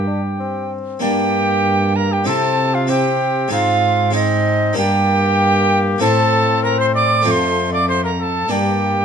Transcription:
Already playing: harpsichord G2 A#3 D4, cello G2, cornet G4, recorder G5
0.07 bassoon D4
0.40 bassoon C4
0.99 cello G2, harpsichord G2 A#3 D4, bassoon A#3, cornet G4, recorder G5
1.96 cornet A#4, recorder A#5
2.12 cornet G4, recorder G5
2.24 harpsichord C3 C4 E4, cello C3, bassoon C4, cornet A4, recorder A5
2.74 cornet F4, recorder F5
2.87 harpsichord C4 E4, bassoon C4, cornet G4, recorder G5
3.48 harpsichord G#2 G#3 C4 D#4
3.52 cello G#2, bassoon C4, cornet F4, recorder F5
4.11 harpsichord G#3 C4 D#4, cornet D#4
4.15 bassoon C4, recorder D#5
4.73 harpsichord G2 A#3 D4 G4, bassoon A#3, cornet G4
4.77 cello G2, recorder G5
5.98 cello A2, harpsichord A2 A3 C4 E4, bassoon C4, cornet A4, recorder A5
6.63 cornet A#4, recorder A#5
6.78 cornet C5, recorder C6
6.95 cornet D5, recorder D6
7.22 cello F2, harpsichord A3 C4 F4, cornet C5
7.26 harpsichord F2, bassoon A3, recorder D6
7.31 recorder C6
7.73 cornet D5, recorder D6
7.88 cornet C5, recorder C6
8.04 cornet A#4, recorder A#5
8.19 cornet A4, recorder A5 A#5
8.48 harpsichord G2 A#3 D4, cello G2, bassoon A#3, cornet G4, recorder G5

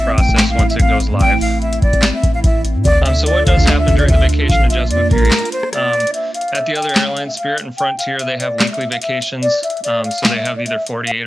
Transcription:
Already playing: 808-style bass A1, analog synth pad A3 C4 E4, flute E5
0.18 808-style bass A1, flute G5, kick, closed hi-hat
0.29 kick
0.38 snare, clap, closed hi-hat
0.49 808-style bass A#1, flute F5
0.59 808-style bass A1, kick, closed hi-hat
0.70 flute E5, closed hi-hat
0.80 808-style bass A1, flute F5, kick, closed hi-hat
1.00 closed hi-hat
1.11 808-style bass A2
1.21 808-style bass A1, flute G5, kick, closed hi-hat
1.41 flute F5, open hi-hat
1.62 flute E5, closed hi-hat
1.73 closed hi-hat
1.82 808-style bass A1, flute D5, kick, closed hi-hat
1.93 kick, closed hi-hat
2.02 snare, clap, closed hi-hat
2.14 flute E5
2.23 808-style bass A1, kick, closed hi-hat
2.34 flute F5
2.44 808-style bass A1, flute E5, kick, closed hi-hat
2.65 closed hi-hat
2.75 808-style bass A2
2.85 808-style bass D2, analog synth pad D3 D4 F4 A4, flute D5, kick, closed hi-hat
3.06 flute E5, closed hi-hat
3.26 flute D5, closed hi-hat
3.47 808-style bass D2, flute F5, kick, closed hi-hat
3.58 808-style bass D2, kick
3.67 snare, clap, closed hi-hat
3.78 flute E5
3.88 808-style bass D2, kick, closed hi-hat
3.99 flute D5, closed hi-hat
4.08 808-style bass D2, flute E5, kick, closed hi-hat
4.29 closed hi-hat
4.49 808-style bass A#1, analog synth pad A#3 F4, flute F5, kick, closed hi-hat
4.70 flute E5, closed hi-hat
4.90 808-style bass F2, flute D5, closed hi-hat
5.11 808-style bass A#1, flute A#4, kick, closed hi-hat
5.18 closed hi-hat
5.25 closed hi-hat
5.31 snare, clap, closed hi-hat
5.39 closed hi-hat
5.45 closed hi-hat
5.52 flute C5, closed hi-hat
5.63 cross-stick
5.73 flute D5, cross-stick, closed hi-hat
5.93 closed hi-hat
6.00 closed hi-hat
6.07 closed hi-hat
6.14 flute E5, closed hi-hat
6.34 flute F5, closed hi-hat
6.41 closed hi-hat
6.48 closed hi-hat
6.55 flute E5, closed hi-hat
6.76 flute G5, closed hi-hat
6.82 closed hi-hat
6.89 closed hi-hat
6.95 snare, clap, closed hi-hat
7.07 flute F5
7.17 closed hi-hat
7.27 flute E5
7.37 flute F5, closed hi-hat
7.58 closed hi-hat
7.78 flute G5, closed hi-hat
7.99 flute F5, closed hi-hat
8.19 flute E5, closed hi-hat
8.40 flute D5, closed hi-hat
8.60 snare, clap, closed hi-hat
8.67 closed hi-hat
8.71 flute E5, closed hi-hat
8.81 closed hi-hat
8.92 flute F5, closed hi-hat
9.02 flute E5, closed hi-hat
9.22 closed hi-hat
9.43 flute D5, closed hi-hat
9.63 flute E5, closed hi-hat
9.70 closed hi-hat
9.77 closed hi-hat
9.84 flute D5, closed hi-hat
10.04 flute F5, closed hi-hat
10.11 closed hi-hat
10.18 closed hi-hat
10.24 snare, clap, closed hi-hat
10.36 flute E5
10.45 closed hi-hat
10.56 flute D5
10.66 flute E5, closed hi-hat
10.86 closed hi-hat
11.07 flute F5, closed hi-hat

